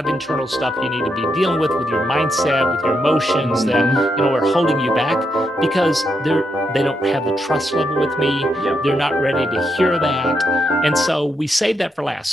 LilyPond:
<<
  \new Staff \with { instrumentName = "Flute" } { \time 4/4 \key c \major \tempo 4 = 131 c'''8 c'''8 c'''8 c'''8 c'''8 c'''8 c'''8 c'''8 | c'''8 c'''8 c'''8 c'''8 c'''8 c'''8 c'''8 c'''8 | b''8 b''8 b''8 b''8 c'''8 c'''8 c'''8 c'''8 | g''8 g''8 g''8 a''8 g''16 f''8. g''16 a''8. |
g''8 g''8 g''8 g''8 g''8 g''8 g''8 g''8 | a''8 a''8 a''8 a''8 a''8 a''8 a''8 a''8 | }
  \new Staff \with { instrumentName = "Oboe" } { \time 4/4 \key c \major c''8 d''8 c''16 b'8. c''16 d''8. e''16 d''8. | c''16 d''8. e''16 f''8. dis''4. r8 | g''8 f''8 e''8. d''16 c''8. d''16 e''8. c''16 | c''4 b'2~ b'8 r8 |
c''8 d''8 c''16 b'8. c''16 d''8. e''8 g''8 | f''8 g''8 f''16 e''8. f''16 g''8. f''8 c''8 | }
  \new Staff \with { instrumentName = "Clarinet" } { \time 4/4 \key c \major e'8 e'8 e'8 e'8 g'8 g'8 g'8 g'8 | a'8 a'8 a'8 a'8 a'8 a'8 a'8 a'8 | g'8 g'8 g'8 g'8 e'8 e'8 e'8 e'8 | g'8 g'8 g'8 g'8 g'8 g'8 g'8 g'8 |
g'8 g'8 g'8 g'8 g'8 g'8 g'8 g'8 | d'8 d'8 d'8 d'8 d'8 d'8 d'8 d'8 | }
  \new Staff \with { instrumentName = "French horn" } { \time 4/4 \key c \major c'8 c'8 c'8 c'8 c'8 c'8 c'8 c'8 | c'8 c'8 c'8 c'8 c'8 c'8 c'8 c'8 | d'8 d'8 d'8 d'8 c'8 c'8 c'8 c'8 | d'8 d'8 d'8 d'8 d'8 d'8 d'8 d'8 |
c'8 c'8 c'8 c'8 c'8 c'8 c'8 c'8 | c'8 c'8 c'8 c'8 c'8 c'8 c'8 c'8 | }
  \new Staff \with { instrumentName = "Bassoon" } { \clef bass \time 4/4 \key c \major c,8 c,8 c,8 c,8 e,8 e,8 e,8 e,8 | f,8 f,8 f,8 f,8 fis,8 fis,8 fis,8 fis,8 | g,8 g,8 g,8 g,8 a,8 a,8 a,8 a,8 | g,8 g,8 g,8 g,8 g,8 g,8 g,8 g,8 |
e,8 e,8 e,8 e,8 e,8 e,8 e,8 e,8 | f,8 f,8 f,8 f,8 f,8 f,8 f,8 f,8 | }
>>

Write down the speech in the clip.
of internal stuff you need to be dealing with with your mindset, with your emotions mm-hmm. that you know are holding you back because they're they don't have the trust level with me. Yep. They're not ready to hear that." And so we save that for last.